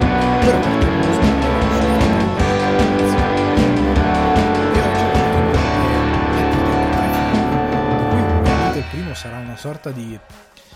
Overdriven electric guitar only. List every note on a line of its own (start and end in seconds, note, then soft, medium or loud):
0.02 0.60 B2 medium
0.02 0.61 F#3 medium
0.02 0.61 B3 medium
0.02 0.62 D4 medium
0.02 0.62 F#4 medium
0.07 0.63 B4 medium
0.60 1.39 A2 loud
0.60 1.40 E3 loud
0.60 1.40 A3 loud
0.60 1.41 C#4 loud
0.60 1.41 E4 loud
0.60 1.40 A4 loud
1.41 2.21 A3 medium
1.41 2.20 C#4 medium
1.41 2.20 E4 medium
1.41 2.19 A4 loud
1.45 2.21 A2 medium
1.45 2.21 E3 medium
2.37 3.14 G2 medium
2.37 3.16 D3 medium
2.37 3.16 G3 loud
2.37 3.17 B3 loud
2.41 3.19 D4 loud
2.41 3.19 G4 loud
3.16 3.94 G2 medium
3.16 3.96 D3 medium
3.16 3.96 G3 medium
3.16 3.96 B3 medium
3.16 6.69 D4 medium
3.20 3.97 G4 medium
3.95 4.73 D2 medium
3.95 4.74 A2 medium
3.95 4.75 D3 loud
3.99 4.76 A3 loud
3.99 4.76 F#4 loud
4.74 5.52 D2 medium
4.74 5.54 A2 medium
4.74 5.54 D3 medium
4.74 5.54 A3 medium
4.74 5.55 F#4 medium
5.54 8.45 D2 loud
5.54 8.46 A2 medium
5.54 8.46 D3 loud
5.54 8.47 A3 loud
5.58 8.49 F#4 loud
8.45 8.64 D2 medium
8.45 8.65 A2 medium
8.45 8.65 D3 loud
8.45 8.65 A3 loud
8.45 8.66 F#4 loud